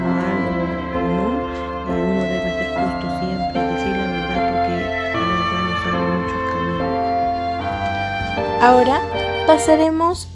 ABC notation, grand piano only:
X:1
M:3/4
L:1/8
Q:1/4=76
K:F
V:1 name="Grand piano"
F,,2 [CFA]2 [CFA]2 | F,,2 [CFA]2 [CFA]2 | A,,2 [CFA]2 [CFA]2 | G,,2 [B,Gd]2 [B,Gd]2 |]